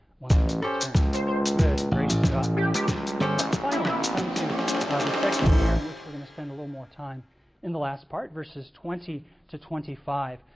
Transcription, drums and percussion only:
0.30 kick, snare, maracas
0.49 closed hi-hat, maracas
0.62 cross-stick
0.81 closed hi-hat, maracas
0.95 kick, snare, maracas
1.13 closed hi-hat, maracas
1.46 closed hi-hat, maracas
1.59 kick, snare, maracas
1.78 closed hi-hat, maracas
2.10 closed hi-hat, maracas
2.24 kick, snare, maracas
2.43 maracas
2.74 closed hi-hat, maracas
2.88 kick, snare, maracas
3.07 closed hi-hat, maracas
3.20 snare
3.39 closed hi-hat, maracas
3.53 kick, snare, maracas
3.72 closed hi-hat, maracas
3.85 snare
4.04 closed hi-hat, maracas
4.17 kick, snare, maracas
4.36 snare, closed hi-hat, maracas
4.50 snare
4.59 snare
4.68 snare, closed hi-hat, maracas
4.75 snare
4.81 kick, snare, maracas
4.91 snare
5.00 snare, maracas
5.07 snare
5.14 snare
5.23 snare
5.32 snare, closed hi-hat, maracas
5.39 snare
5.46 kick, crash

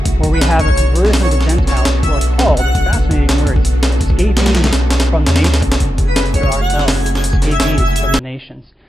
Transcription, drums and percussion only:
0.05 kick, closed hi-hat
0.23 kick, closed hi-hat
0.41 snare, closed hi-hat
0.51 closed hi-hat
0.59 kick, closed hi-hat
0.69 kick
0.77 closed hi-hat
0.95 closed hi-hat
1.05 snare
1.13 snare, open hi-hat
1.31 closed hi-hat
1.41 snare
1.49 closed hi-hat
1.58 kick
1.67 snare, closed hi-hat
1.77 closed hi-hat
1.85 snare, closed hi-hat
2.03 kick, closed hi-hat
2.21 closed hi-hat
2.39 snare, closed hi-hat
2.48 kick
2.57 closed hi-hat
2.75 kick, closed hi-hat
2.93 kick, closed hi-hat
3.11 kick, closed hi-hat
3.29 snare, closed hi-hat
3.38 closed hi-hat
3.47 kick, closed hi-hat
3.56 kick
3.65 closed hi-hat
3.83 snare, closed hi-hat
3.92 closed hi-hat
4.01 kick, closed hi-hat
4.10 kick
4.19 closed hi-hat
4.37 snare, closed hi-hat
4.46 snare, closed hi-hat
4.55 snare, closed hi-hat
4.64 snare, closed hi-hat
4.73 snare, closed hi-hat
4.91 snare, closed hi-hat
5.00 snare, closed hi-hat
5.27 snare, closed hi-hat
5.36 snare, closed hi-hat
5.44 snare, closed hi-hat
5.54 snare, closed hi-hat
5.62 kick, closed hi-hat
5.72 snare, closed hi-hat
5.80 kick, closed hi-hat
5.98 kick, closed hi-hat
6.16 snare, closed hi-hat
6.26 closed hi-hat
6.34 kick, closed hi-hat
6.43 kick
6.52 closed hi-hat
6.70 closed hi-hat
6.79 snare
6.88 snare, open hi-hat
7.06 closed hi-hat
7.15 snare
7.24 closed hi-hat
7.33 kick
7.42 snare, closed hi-hat
7.51 closed hi-hat
7.60 snare, closed hi-hat
7.78 kick, closed hi-hat
7.96 closed hi-hat
8.14 snare, closed hi-hat

